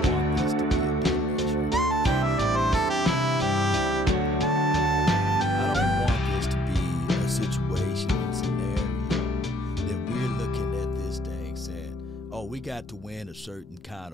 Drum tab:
CC |------|------|------|x-----|
HH |xxxxxx|xxxxxx|xxxxxx|-xxxxx|
SD |---o--|---o--|---o--|---o--|
BD |o-o---|o-o---|o-----|o-o---|

CC |------|------|------|
HH |xxxxxx|------|------|
SD |---o--|------|------|
BD |o-o---|------|------|